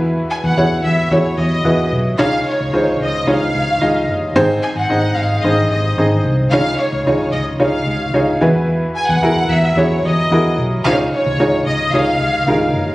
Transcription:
Already playing: fingered electric bass E2, upright piano E3 E4 F#4 G#4 B4
0.31 violin section G#5
0.44 fingered electric bass E2, violin section F#5
0.57 fingered electric bass E2, upright piano E4 F#4 G#4 C#5
0.84 fingered electric bass E2, violin section E5
1.11 fingered electric bass E2, upright piano E4 F#4 G#4 C#5, violin section C#5
1.38 fingered electric bass E2, violin section D#5
1.65 fingered electric bass E2, upright piano E4 F#4 G#4 B4
1.92 fingered electric bass B1
2.19 fingered electric bass C#2, upright piano C#3 D#4 F4 G#4 C#5, violin section F5
2.49 violin section C#5
2.60 fingered electric bass C#2
2.73 fingered electric bass C#2, upright piano D#4 F4 G#4 C5
3.00 fingered electric bass C#2, violin section D#5
3.27 fingered electric bass C#2, upright piano D#4 F4 G#4 C#5
3.31 violin section F5
3.55 fingered electric bass C#2
3.81 fingered electric bass C#2, upright piano D#4 F4 G#4 D#5
4.08 fingered electric bass F#1
4.35 fingered electric bass G#1, upright piano G#2 C4 D#4 G#4 C5
4.63 violin section G#5
4.75 fingered electric bass G#1, violin section F#5
4.89 fingered electric bass G#1, upright piano C4 D#4 G#4 D#5
5.16 fingered electric bass G#1, violin section F5
5.43 fingered electric bass G#1, upright piano C4 D#4 G#4 C5, violin section D#5
5.71 fingered electric bass G#1, violin section D#5
5.97 fingered electric bass G#1, upright piano C4 D#4 G#4 C5
6.25 fingered electric bass C2
6.51 fingered electric bass C#2, upright piano C#3 D#4 F4 G#4 C#5, violin section F5
6.79 violin section C#5
6.92 fingered electric bass C#2
7.06 fingered electric bass C#2, upright piano D#4 F4 G#4 C#5
7.32 fingered electric bass C#2, violin section D#5
7.59 fingered electric bass C#2, upright piano D#4 F4 G#4 C#5, violin section F5
7.86 fingered electric bass C#2
8.14 fingered electric bass C#2, upright piano D#4 F4 G#4 C#5
8.41 fingered electric bass E2, upright piano E3 E4 F#4 G#4 B4
8.96 violin section G#5
9.09 fingered electric bass E2, violin section F#5
9.22 fingered electric bass E2, upright piano E4 F#4 G#4 A#4
9.49 fingered electric bass E2, violin section E5
9.76 fingered electric bass E2, upright piano E4 F#4 G#4 C#5
9.80 violin section C#5
10.04 fingered electric bass E2, violin section D#5
10.31 fingered electric bass E2, upright piano E4 F#4 G#4 A#4
10.58 fingered electric bass B1
10.85 fingered electric bass C#2, upright piano C#3 D#4 F4 G#4 C5, violin section F5
10.93 upright piano C#5
11.13 violin section C#5
11.26 fingered electric bass C#2
11.39 fingered electric bass C#2, upright piano D#4 F4 G#4 C#5
11.66 fingered electric bass C#2, violin section D#5
11.93 fingered electric bass C#2, upright piano D#4 F4 G#4 C#5, violin section F5
12.20 fingered electric bass C#2
12.47 fingered electric bass C#2, upright piano D#4 F4 G#4 A#4
12.74 fingered electric bass F#1

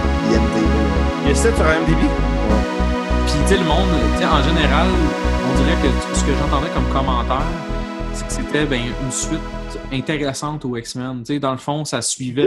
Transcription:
Already playing: supersaw synth E3 B3 C#4 G#4 C#5
0.04 analog synth bass C#2
0.35 analog synth bass C#2
0.65 analog synth bass C#2
0.96 analog synth bass C#2
1.26 analog synth bass C#2
1.57 analog synth bass C#2
1.88 analog synth bass G#1
2.18 analog synth bass G#1
2.49 analog synth bass B1, supersaw synth F#3 D#4 B4 D#5
2.80 analog synth bass B1
3.10 analog synth bass B1
3.41 analog synth bass B1
3.71 analog synth bass B1
4.02 analog synth bass B1
4.32 analog synth bass B1
4.63 analog synth bass B1
4.94 analog synth bass B1, supersaw synth C#5
5.24 analog synth bass B1
5.55 analog synth bass B1
5.86 analog synth bass B1
6.16 analog synth bass B1
6.47 analog synth bass B1
6.77 analog synth bass B1
7.08 analog synth bass B1
7.39 analog synth bass E1, supersaw synth G#3 E4 B4 E5
7.69 analog synth bass E1
8.00 analog synth bass E1
8.31 analog synth bass E1
8.61 analog synth bass E1
8.92 analog synth bass E1
9.22 analog synth bass E1
9.53 analog synth bass E1
9.83 analog synth bass E1
10.14 analog synth bass E1
10.45 analog synth bass E1
10.75 analog synth bass E1
11.06 analog synth bass E1
11.37 analog synth bass E1
11.67 analog synth bass E1
11.98 analog synth bass E1

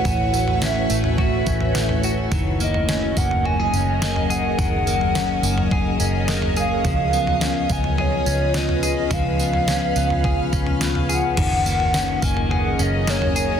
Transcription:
Already playing: clean electric guitar A3 C#4 F#4, ambient pad A3 E4 F#4 B4 C#5
0.05 fingered electric bass A1, clean electric guitar E3, soft synth lead F#5, kick, floor tom, tambourine
0.34 clean electric guitar A3, tambourine
0.48 floor tom
0.62 clean electric guitar C#4, soft synth lead E5, snare, tambourine
0.90 fingered electric bass A1, clean electric guitar A3, tambourine
1.04 floor tom
1.18 clean electric guitar F#4, soft synth lead E5, kick, floor tom
1.46 fingered electric bass A1, clean electric guitar C#4, kick, tambourine
1.60 floor tom
1.75 clean electric guitar A3, snare, tambourine
1.89 floor tom
2.03 clean electric guitar F#4, tambourine
2.32 fingered electric bass F#1, clean electric guitar D#3, ambient pad F#3 C#4 G#4 A#4 D#5, kick, floor tom, tambourine
2.60 clean electric guitar A#3, soft synth lead D#5, tambourine
2.74 floor tom
2.89 clean electric guitar C#4, snare, tambourine
3.17 fingered electric bass F#1, clean electric guitar A#3, soft synth lead F#5, kick, tambourine
3.31 floor tom
3.45 clean electric guitar F#4, soft synth lead G#5, floor tom
3.60 clean electric guitar G#4
3.73 fingered electric bass F#1, clean electric guitar C#4, tambourine
4.01 clean electric guitar A#3, soft synth lead G#5, snare, tambourine
4.16 floor tom
4.30 clean electric guitar G#4, soft synth lead F#5, tambourine
4.58 fingered electric bass F#1, clean electric guitar D#3, soft synth lead F#5, kick, floor tom, tambourine
4.87 clean electric guitar A#3, tambourine
5.01 floor tom
5.15 clean electric guitar C#4, snare, tambourine
5.43 fingered electric bass F#1, clean electric guitar A#3, tambourine
5.58 floor tom
5.71 clean electric guitar G#4, kick, floor tom
6.00 fingered electric bass F#1, clean electric guitar C#4, tambourine
6.28 clean electric guitar A#3, snare, tambourine
6.42 floor tom
6.56 clean electric guitar G#4, soft synth lead F5, tambourine
6.85 fingered electric bass C#2, ambient pad C#3 F4 B4, clean electric guitar F3, kick, floor tom, tambourine
7.13 clean electric guitar B3, tambourine
7.27 floor tom
7.41 clean electric guitar C#4, snare, tambourine
7.69 fingered electric bass C#2, clean electric guitar B3, soft synth lead G#5, kick, tambourine
7.84 floor tom
7.98 clean electric guitar G#4, soft synth lead C#5, floor tom
8.26 fingered electric bass C#2, clean electric guitar C#4, tambourine
8.54 clean electric guitar B3, soft synth lead D#5, snare, tambourine
8.69 floor tom
8.83 clean electric guitar G#4, soft synth lead D#5, tambourine
9.11 fingered electric bass C#2, clean electric guitar F3, ambient pad F5, soft synth lead F5, kick, floor tom, tambourine
9.39 clean electric guitar B3, tambourine
9.53 floor tom
9.68 clean electric guitar C#4, snare, tambourine
9.96 fingered electric bass C#2, clean electric guitar B3, tambourine
10.10 floor tom
10.24 clean electric guitar G#4, kick, floor tom
10.53 fingered electric bass C#2, clean electric guitar C#4, kick, tambourine
10.66 floor tom
10.81 clean electric guitar B3, snare, tambourine
10.95 floor tom
11.09 clean electric guitar G#4, soft synth lead F#5, tambourine
11.37 fingered electric bass F#1, clean electric guitar D#3, ambient pad F#3 C#4 G#4 A#4 D#5, kick, floor tom, crash, tambourine
11.66 clean electric guitar A#3, tambourine
11.80 floor tom
11.94 clean electric guitar C#4, snare, tambourine
12.22 fingered electric bass F#1, clean electric guitar A#3, soft synth lead G#5, kick, tambourine
12.37 floor tom
12.51 clean electric guitar G#4, soft synth lead F#5, floor tom
12.79 fingered electric bass F#1, clean electric guitar C#4, soft synth lead D#5, tambourine
13.07 clean electric guitar A#3, soft synth lead C#5, snare, tambourine
13.22 floor tom
13.36 clean electric guitar G#4, soft synth lead C#5, tambourine

